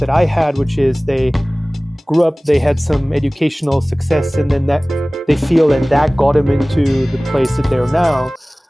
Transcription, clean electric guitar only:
4.11 4.26 F4 medium
4.11 4.26 A4 medium
4.11 4.27 C5 medium
4.34 4.43 F4 medium
4.34 4.42 A4 medium
4.34 4.42 C5 medium
4.89 5.05 F4 medium
4.89 5.05 A4 medium
4.89 5.05 C5 medium
5.13 5.22 F4 medium
5.13 5.21 A4 medium
5.13 5.21 C5 medium
5.69 5.84 E4 medium
5.69 5.84 G4 medium
5.69 5.84 C5 loud
5.92 6.01 E4 medium
5.92 6.00 G4 medium
5.92 6.00 C5 medium
6.46 6.62 E4 medium
6.46 6.62 G4 medium
6.46 6.63 C5 medium
6.70 6.79 E4 soft
6.70 6.79 G4 medium
6.70 6.78 C5 medium
7.25 7.41 E4 medium
7.25 7.41 A4 medium
7.25 7.41 C5 loud
7.47 7.57 E4 medium
7.47 7.57 A4 medium
7.47 7.57 C5 medium
8.03 8.19 E4 medium
8.03 8.20 A4 medium
8.03 8.20 C5 loud
8.27 8.36 E4 medium
8.27 8.36 A4 medium
8.27 8.36 C5 medium

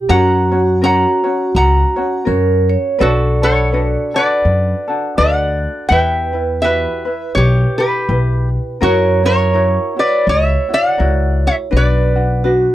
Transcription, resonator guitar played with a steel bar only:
0.09 0.79 F#5 medium
0.09 0.82 A#5 medium
0.84 1.52 F#5 medium
0.84 1.55 A#5 loud
1.56 2.25 F#5 medium
1.56 2.24 A#5 medium
3.01 3.41 F#4 medium
3.01 3.43 A4 medium
3.43 4.12 A4 medium
3.43 4.17 C#5 medium
4.16 5.15 B4 medium
4.16 5.19 D5 medium
5.18 5.88 D5 medium
5.18 5.88 F#5 medium
5.89 6.60 E5 medium
5.89 6.65 G5 loud
6.62 7.33 B4 medium
6.62 7.34 E5 medium
7.35 7.76 G4 medium
7.35 7.75 C#5 medium
7.78 8.48 G4 medium
7.78 8.47 B4 medium
8.83 9.22 F#4 medium
8.83 9.22 A#4 medium
9.25 9.93 A#4 medium
9.25 9.99 C#5 medium
9.99 10.26 B4 medium
9.99 10.26 D5 medium
10.29 10.68 C#5 medium
10.29 10.72 E5 medium
10.74 11.40 D5 medium
10.74 11.47 F#5 loud
11.47 11.55 C#5 medium
11.47 11.55 E5 medium
11.77 12.74 B4 medium
11.77 12.74 D5 medium

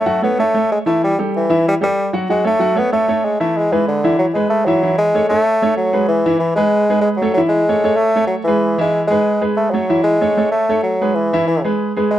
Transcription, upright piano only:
0.06 0.19 F#3 medium
0.06 0.19 F#4 medium
0.06 0.19 F#5 medium
0.22 0.35 A3 medium
0.22 0.36 A4 medium
0.22 0.36 C#5 medium
0.39 0.52 A3 medium
0.39 0.52 A4 medium
0.39 0.52 C#5 medium
0.54 0.80 A3 medium
0.54 0.80 A4 medium
0.54 0.81 C#5 medium
0.86 1.12 E3 medium
0.86 1.12 E4 medium
0.86 1.12 E5 medium
1.19 1.44 G3 medium
1.19 1.44 G4 medium
1.19 1.45 A4 medium
1.50 1.76 E3 medium
1.50 1.76 E4 medium
1.50 1.76 E5 medium
1.81 2.07 G3 medium
1.81 2.07 G4 medium
1.81 2.08 A4 medium
2.13 2.26 F#3 medium
2.13 2.26 F#4 medium
2.13 2.27 F#5 medium
2.30 2.42 F#3 medium
2.30 2.43 F#4 medium
2.30 2.43 F#5 medium
2.44 2.58 A3 medium
2.44 2.58 A4 medium
2.44 2.58 C#5 medium
2.60 2.73 F#3 medium
2.60 2.73 F#4 medium
2.60 2.74 F#5 medium
2.76 2.89 A3 medium
2.76 2.89 A4 medium
2.76 2.89 C#5 medium
2.92 3.05 A3 medium
2.92 3.05 A4 medium
2.92 3.06 C#5 medium
3.08 3.34 A3 medium
3.08 3.35 A4 medium
3.08 3.34 C#5 medium
3.40 3.66 E3 medium
3.40 3.66 E4 medium
3.40 3.66 E5 medium
3.72 3.98 G#3 medium
3.72 3.98 G#4 medium
3.72 3.98 B4 medium
4.04 4.30 E3 medium
4.04 4.30 E4 medium
4.04 4.30 E5 medium
4.35 4.61 G#3 medium
4.35 4.61 G#4 medium
4.35 4.62 B4 medium
4.67 4.80 E3 medium
4.67 4.80 E4 medium
4.67 4.80 E5 medium
4.83 5.09 E3 medium
4.83 5.09 E4 medium
4.83 5.09 E5 medium
5.15 5.28 A3 medium
5.15 5.28 A4 medium
5.15 5.28 C#5 medium
5.31 5.56 A3 medium
5.31 5.57 A4 medium
5.31 5.57 C#5 medium
5.62 5.88 A3 medium
5.62 5.88 A4 medium
5.62 5.88 C#5 medium
5.93 6.19 G#3 medium
5.93 6.19 G#4 medium
5.93 6.20 B4 medium
6.26 6.52 E3 medium
6.26 6.52 E4 medium
6.26 6.52 E5 medium
6.57 6.83 G#3 medium
6.57 6.83 G#4 medium
6.57 6.83 B4 medium
6.90 7.15 G#3 medium
6.90 7.15 G#4 medium
6.90 7.16 B4 medium
7.22 7.34 A3 medium
7.22 7.35 A4 medium
7.22 7.35 C#5 medium
7.37 7.63 E3 medium
7.37 7.63 E4 medium
7.37 7.63 E5 medium
7.69 7.82 A3 medium
7.69 7.82 A4 medium
7.69 7.82 C#5 medium
7.84 8.10 A3 medium
7.84 8.10 A4 medium
7.84 8.10 C#5 medium
8.16 8.42 A3 medium
8.16 8.42 A4 medium
8.16 8.42 C#5 medium
8.47 8.73 G#3 medium
8.47 8.74 G#4 medium
8.47 8.73 B4 medium
8.78 9.04 E3 medium
8.78 9.05 E4 medium
8.78 9.05 E5 medium
9.10 9.36 G#3 medium
9.10 9.37 G#4 medium
9.10 9.37 B4 medium
9.41 9.68 G#3 medium
9.41 9.68 G#4 medium
9.41 9.68 B4 medium
9.74 9.87 A3 medium
9.74 9.87 A4 medium
9.74 9.87 C#5 medium
9.89 10.15 E3 medium
9.89 10.16 E4 medium
9.89 10.16 E5 medium
10.21 10.34 A3 medium
10.21 10.34 A4 medium
10.21 10.34 C#5 medium
10.37 10.63 A3 medium
10.37 10.63 A4 medium
10.37 10.64 C#5 medium
10.69 10.95 A3 medium
10.69 10.95 A4 medium
10.69 10.95 C#5 medium
11.01 11.27 G#3 medium
11.01 11.27 G#4 medium
11.01 11.27 B4 medium
11.33 11.59 E3 medium
11.33 11.59 E4 medium
11.33 11.59 E5 loud
11.64 11.90 G#3 medium
11.64 11.90 G#4 medium
11.64 11.91 B4 medium
11.97 12.18 G#3 medium
11.97 12.18 G#4 medium
11.97 12.18 B4 medium

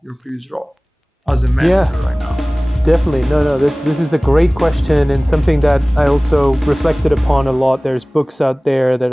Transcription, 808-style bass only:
1.28 1.55 A#1 loud
1.56 1.92 A#1 loud
1.93 2.01 A#1 loud
2.30 2.74 A#1 medium
2.76 3.02 A#1 loud
3.04 3.39 A#1 loud
3.41 3.48 A#1 loud
4.23 4.50 A#1 loud
4.51 4.86 A#1 loud
4.88 4.96 A#1 loud
5.25 5.69 A#1 medium
5.70 5.97 A#1 loud
5.98 6.34 A#1 loud
6.35 6.63 A#1 loud
6.62 6.71 C#2 medium
6.80 7.00 G#1 medium
6.99 7.16 C#2 medium
7.17 7.34 A#1 loud

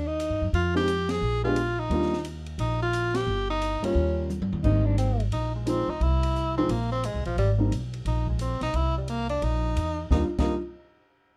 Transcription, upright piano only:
0.75 0.86 G#3 medium
0.75 0.87 C4 medium
0.75 0.87 D#4 medium
0.75 0.87 G4 medium
1.44 1.55 G#3 medium
1.44 1.56 B3 medium
1.44 1.56 D4 medium
1.44 1.56 G4 medium
1.90 2.10 G3 medium
1.90 2.10 A#3 medium
1.90 2.11 D4 medium
1.90 2.11 F4 medium
3.83 4.27 G3 medium
3.83 4.27 A#3 medium
3.83 4.27 C#4 medium
3.83 4.28 F4 medium
4.64 5.16 G3 soft
4.64 5.16 A#3 soft
4.64 5.16 C4 soft
4.64 5.16 D#4 medium
5.66 5.86 F3 medium
5.66 5.86 G#3 soft
5.66 5.86 C4 medium
5.66 5.86 D#4 medium
6.57 6.68 F3 medium
6.57 6.68 G#3 medium
6.57 6.68 C4 medium
6.57 6.69 D#4 medium
7.58 7.70 G3 medium
7.58 7.70 A#3 medium
7.58 7.71 C4 medium
7.58 7.71 D#4 medium
10.11 10.24 G3 medium
10.11 10.24 A#3 medium
10.11 10.24 D4 medium
10.11 10.25 F4 medium
10.39 10.54 G3 medium
10.39 10.54 A#3 medium
10.39 10.54 D4 medium
10.39 10.54 F4 medium

